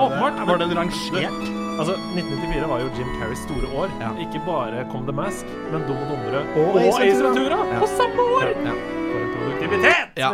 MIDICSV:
0, 0, Header, 1, 4, 480
1, 0, Start_track
1, 0, Key_signature, 3, "major"
1, 0, Tempo, 549451
1, 637, Time_signature, 2, 2, 24, 8
1, 2561, Tempo, 573614
1, 4481, Tempo, 558140
1, 4482, Key_signature, 2, "minor"
1, 5921, Tempo, 546448
1, 8590, End_track
2, 0, Start_track
2, 0, Title_t, "Violin"
2, 0, Program_c, 0, 40
2, 34, Note_on_c, 0, 80, 73
2, 149, Note_on_c, 0, 81, 91
2, 162, Note_off_c, 0, 80, 0
2, 625, Note_on_c, 0, 83, 93
2, 638, Note_off_c, 0, 81, 0
2, 994, Note_on_c, 0, 85, 84
2, 1007, Note_off_c, 0, 83, 0
2, 1093, Note_off_c, 0, 85, 0
2, 1099, Note_on_c, 0, 86, 95
2, 1224, Note_off_c, 0, 86, 0
2, 1230, Note_on_c, 0, 88, 85
2, 1279, Note_off_c, 0, 88, 0
2, 1340, Note_on_c, 0, 86, 84
2, 1589, Note_on_c, 0, 85, 92
2, 1602, Note_off_c, 0, 86, 0
2, 2077, Note_on_c, 0, 81, 93
2, 2090, Note_off_c, 0, 85, 0
2, 2435, Note_off_c, 0, 81, 0
2, 2440, Note_on_c, 0, 85, 88
2, 2489, Note_off_c, 0, 85, 0
2, 2557, Note_on_c, 0, 83, 86
2, 3018, Note_off_c, 0, 83, 0
2, 3023, Note_on_c, 0, 85, 83
2, 3255, Note_off_c, 0, 85, 0
2, 3260, Note_on_c, 0, 83, 70
2, 3505, Note_on_c, 0, 81, 72
2, 3517, Note_off_c, 0, 83, 0
2, 4238, Note_off_c, 0, 81, 0
2, 4481, Note_on_c, 0, 74, 70
2, 4964, Note_on_c, 0, 78, 76
2, 4977, Note_off_c, 0, 74, 0
2, 5439, Note_on_c, 0, 79, 86
2, 5452, Note_off_c, 0, 78, 0
2, 6407, Note_off_c, 0, 79, 0
2, 6412, Note_on_c, 0, 78, 81
2, 6900, Note_on_c, 0, 73, 80
2, 6913, Note_off_c, 0, 78, 0
2, 7373, Note_off_c, 0, 73, 0
2, 7379, Note_on_c, 0, 74, 84
2, 7837, Note_on_c, 0, 71, 81
2, 7850, Note_off_c, 0, 74, 0
2, 8315, Note_off_c, 0, 71, 0
2, 8320, Note_on_c, 0, 74, 101
2, 8590, Note_off_c, 0, 74, 0
2, 8590, End_track
3, 0, Start_track
3, 0, Title_t, "Cello"
3, 0, Program_c, 1, 42
3, 0, Note_on_c, 1, 68, 66
3, 150, Note_on_c, 1, 69, 68
3, 163, Note_off_c, 1, 68, 0
3, 389, Note_off_c, 1, 69, 0
3, 394, Note_on_c, 1, 66, 56
3, 623, Note_on_c, 1, 64, 64
3, 636, Note_off_c, 1, 66, 0
3, 1575, Note_off_c, 1, 64, 0
3, 1581, Note_on_c, 1, 64, 85
3, 2566, Note_on_c, 1, 66, 78
3, 2579, Note_off_c, 1, 64, 0
3, 3023, Note_off_c, 1, 66, 0
3, 3028, Note_on_c, 1, 68, 63
3, 3501, Note_off_c, 1, 68, 0
3, 3514, Note_on_c, 1, 69, 61
3, 4229, Note_off_c, 1, 69, 0
3, 4494, Note_on_c, 1, 66, 93
3, 4563, Note_off_c, 1, 66, 0
3, 4724, Note_on_c, 1, 69, 79
3, 4853, Note_on_c, 1, 67, 85
3, 4866, Note_off_c, 1, 69, 0
3, 4952, Note_on_c, 1, 69, 90
3, 4965, Note_off_c, 1, 67, 0
3, 5316, Note_off_c, 1, 69, 0
3, 5321, Note_on_c, 1, 67, 83
3, 5443, Note_on_c, 1, 64, 93
3, 5456, Note_off_c, 1, 67, 0
3, 5682, Note_off_c, 1, 64, 0
3, 5686, Note_on_c, 1, 66, 81
3, 5754, Note_off_c, 1, 66, 0
3, 5934, Note_on_c, 1, 67, 93
3, 6295, Note_on_c, 1, 64, 91
3, 6309, Note_off_c, 1, 67, 0
3, 6407, Note_off_c, 1, 64, 0
3, 6412, Note_on_c, 1, 66, 102
3, 6766, Note_off_c, 1, 66, 0
3, 6776, Note_on_c, 1, 67, 91
3, 6889, Note_off_c, 1, 67, 0
3, 6894, Note_on_c, 1, 70, 97
3, 6942, Note_off_c, 1, 70, 0
3, 7014, Note_on_c, 1, 66, 78
3, 7062, Note_off_c, 1, 66, 0
3, 7123, Note_on_c, 1, 67, 95
3, 7173, Note_off_c, 1, 67, 0
3, 7247, Note_on_c, 1, 66, 92
3, 7296, Note_off_c, 1, 66, 0
3, 7368, Note_on_c, 1, 62, 116
3, 7487, Note_off_c, 1, 62, 0
3, 7494, Note_on_c, 1, 66, 93
3, 7600, Note_off_c, 1, 66, 0
3, 7606, Note_on_c, 1, 64, 97
3, 7848, Note_on_c, 1, 66, 100
3, 7861, Note_off_c, 1, 64, 0
3, 8085, Note_off_c, 1, 66, 0
3, 8097, Note_on_c, 1, 69, 104
3, 8208, Note_off_c, 1, 69, 0
3, 8222, Note_on_c, 1, 67, 105
3, 8266, Note_off_c, 1, 67, 0
3, 8332, Note_on_c, 1, 66, 125
3, 8590, Note_off_c, 1, 66, 0
3, 8590, End_track
4, 0, Start_track
4, 0, Title_t, "Grand piano"
4, 0, Program_c, 2, 0
4, 0, Control_c, 2, 64, 127
4, 0, Note_on_c, 2, 45, 60
4, 0, Note_on_c, 2, 52, 43
4, 0, Note_on_c, 2, 61, 50
4, 35, Note_on_c, 2, 64, 48
4, 109, Note_off_c, 2, 61, 0
4, 147, Note_off_c, 2, 45, 0
4, 160, Note_on_c, 2, 45, 53
4, 229, Note_off_c, 2, 64, 0
4, 283, Note_off_c, 2, 52, 0
4, 283, Note_on_c, 2, 52, 47
4, 396, Note_on_c, 2, 61, 52
4, 472, Note_off_c, 2, 52, 0
4, 514, Note_on_c, 2, 64, 51
4, 588, Note_off_c, 2, 61, 0
4, 622, Note_off_c, 2, 45, 0
4, 632, Note_on_c, 2, 44, 64
4, 635, Note_off_c, 2, 64, 0
4, 654, Control_c, 2, 64, 0
4, 754, Note_on_c, 2, 56, 46
4, 802, Control_c, 2, 64, 127
4, 873, Note_on_c, 2, 59, 52
4, 946, Note_off_c, 2, 56, 0
4, 989, Note_on_c, 2, 64, 49
4, 1065, Note_off_c, 2, 59, 0
4, 1099, Note_off_c, 2, 44, 0
4, 1113, Note_on_c, 2, 44, 57
4, 1183, Note_off_c, 2, 64, 0
4, 1233, Note_on_c, 2, 56, 49
4, 1354, Note_on_c, 2, 59, 54
4, 1425, Note_off_c, 2, 56, 0
4, 1471, Note_on_c, 2, 64, 51
4, 1546, Note_off_c, 2, 59, 0
4, 1578, Note_off_c, 2, 44, 0
4, 1592, Note_off_c, 2, 64, 0
4, 1593, Note_on_c, 2, 45, 67
4, 1610, Control_c, 2, 64, 0
4, 1711, Note_on_c, 2, 52, 49
4, 1768, Control_c, 2, 64, 127
4, 1827, Note_on_c, 2, 57, 55
4, 1904, Note_off_c, 2, 52, 0
4, 1950, Note_on_c, 2, 64, 49
4, 2024, Note_off_c, 2, 57, 0
4, 2060, Note_off_c, 2, 45, 0
4, 2073, Note_on_c, 2, 45, 58
4, 2146, Note_off_c, 2, 64, 0
4, 2186, Note_on_c, 2, 52, 48
4, 2309, Note_on_c, 2, 57, 52
4, 2386, Note_off_c, 2, 52, 0
4, 2429, Note_on_c, 2, 64, 50
4, 2508, Note_off_c, 2, 57, 0
4, 2546, Note_off_c, 2, 45, 0
4, 2556, Note_off_c, 2, 64, 0
4, 2556, Note_on_c, 2, 38, 67
4, 2579, Control_c, 2, 64, 0
4, 2671, Note_on_c, 2, 50, 47
4, 2704, Control_c, 2, 64, 127
4, 2793, Note_on_c, 2, 54, 49
4, 2862, Note_off_c, 2, 50, 0
4, 2910, Note_on_c, 2, 66, 43
4, 2983, Note_off_c, 2, 54, 0
4, 3015, Note_off_c, 2, 38, 0
4, 3030, Note_off_c, 2, 66, 0
4, 3031, Note_on_c, 2, 40, 59
4, 3049, Control_c, 2, 64, 0
4, 3149, Note_on_c, 2, 47, 38
4, 3181, Control_c, 2, 64, 127
4, 3267, Note_on_c, 2, 56, 45
4, 3342, Note_off_c, 2, 47, 0
4, 3386, Note_on_c, 2, 64, 44
4, 3462, Note_off_c, 2, 56, 0
4, 3498, Note_off_c, 2, 40, 0
4, 3504, Note_on_c, 2, 45, 58
4, 3510, Note_off_c, 2, 64, 0
4, 3528, Control_c, 2, 64, 0
4, 3625, Note_on_c, 2, 52, 39
4, 3685, Control_c, 2, 64, 127
4, 3748, Note_on_c, 2, 57, 42
4, 3825, Note_off_c, 2, 52, 0
4, 3868, Note_on_c, 2, 64, 39
4, 3947, Note_off_c, 2, 57, 0
4, 3979, Note_off_c, 2, 45, 0
4, 3992, Note_on_c, 2, 45, 44
4, 4067, Note_off_c, 2, 64, 0
4, 4109, Note_on_c, 2, 52, 37
4, 4233, Note_on_c, 2, 57, 43
4, 4309, Note_off_c, 2, 52, 0
4, 4354, Note_on_c, 2, 64, 43
4, 4430, Note_off_c, 2, 57, 0
4, 4464, Note_off_c, 2, 45, 0
4, 4477, Note_on_c, 2, 35, 63
4, 4478, Note_off_c, 2, 64, 0
4, 4498, Control_c, 2, 64, 0
4, 4598, Note_on_c, 2, 71, 48
4, 4635, Control_c, 2, 64, 127
4, 4716, Note_on_c, 2, 62, 50
4, 4794, Note_off_c, 2, 71, 0
4, 4837, Note_on_c, 2, 64, 45
4, 4912, Note_off_c, 2, 62, 0
4, 4953, Note_on_c, 2, 62, 55
4, 4960, Note_off_c, 2, 64, 0
4, 5077, Note_on_c, 2, 64, 44
4, 5150, Note_off_c, 2, 62, 0
4, 5196, Note_on_c, 2, 62, 52
4, 5200, Note_off_c, 2, 64, 0
4, 5322, Note_on_c, 2, 71, 54
4, 5390, Note_off_c, 2, 62, 0
4, 5410, Note_off_c, 2, 35, 0
4, 5438, Note_on_c, 2, 35, 68
4, 5441, Note_off_c, 2, 71, 0
4, 5459, Control_c, 2, 64, 0
4, 5556, Note_on_c, 2, 73, 55
4, 5615, Control_c, 2, 64, 127
4, 5675, Note_on_c, 2, 61, 54
4, 5751, Note_off_c, 2, 73, 0
4, 5792, Note_on_c, 2, 62, 46
4, 5870, Note_off_c, 2, 61, 0
4, 5914, Note_on_c, 2, 61, 50
4, 5917, Note_off_c, 2, 62, 0
4, 6037, Note_on_c, 2, 62, 49
4, 6113, Note_off_c, 2, 61, 0
4, 6162, Note_off_c, 2, 62, 0
4, 6162, Note_on_c, 2, 61, 54
4, 6282, Note_on_c, 2, 73, 54
4, 6358, Note_off_c, 2, 61, 0
4, 6377, Note_off_c, 2, 35, 0
4, 6406, Note_off_c, 2, 73, 0
4, 6406, Note_on_c, 2, 34, 73
4, 6425, Control_c, 2, 64, 0
4, 6532, Note_on_c, 2, 73, 60
4, 6558, Control_c, 2, 64, 127
4, 6650, Note_on_c, 2, 61, 57
4, 6725, Note_off_c, 2, 73, 0
4, 6770, Note_on_c, 2, 62, 49
4, 6844, Note_off_c, 2, 61, 0
4, 6890, Note_on_c, 2, 61, 57
4, 6892, Note_off_c, 2, 62, 0
4, 7008, Note_on_c, 2, 62, 50
4, 7085, Note_off_c, 2, 61, 0
4, 7126, Note_on_c, 2, 61, 56
4, 7132, Note_off_c, 2, 62, 0
4, 7250, Note_on_c, 2, 73, 60
4, 7323, Note_off_c, 2, 61, 0
4, 7344, Note_off_c, 2, 34, 0
4, 7368, Note_on_c, 2, 35, 74
4, 7372, Note_off_c, 2, 73, 0
4, 7390, Control_c, 2, 64, 0
4, 7491, Note_on_c, 2, 71, 61
4, 7536, Control_c, 2, 64, 127
4, 7605, Note_on_c, 2, 62, 60
4, 7679, Note_off_c, 2, 71, 0
4, 7728, Note_on_c, 2, 64, 52
4, 7795, Note_off_c, 2, 62, 0
4, 7846, Note_off_c, 2, 64, 0
4, 7846, Note_on_c, 2, 62, 67
4, 7970, Note_on_c, 2, 64, 58
4, 8036, Note_off_c, 2, 62, 0
4, 8087, Note_off_c, 2, 64, 0
4, 8087, Note_on_c, 2, 62, 68
4, 8209, Note_on_c, 2, 71, 67
4, 8278, Note_off_c, 2, 62, 0
4, 8293, Note_off_c, 2, 35, 0
4, 8327, Note_off_c, 2, 71, 0
4, 8328, Note_on_c, 2, 42, 88
4, 8339, Control_c, 2, 64, 0
4, 8448, Note_on_c, 2, 74, 70
4, 8480, Control_c, 2, 64, 127
4, 8590, Note_off_c, 2, 42, 0
4, 8590, Note_off_c, 2, 74, 0
4, 8590, End_track
0, 0, End_of_file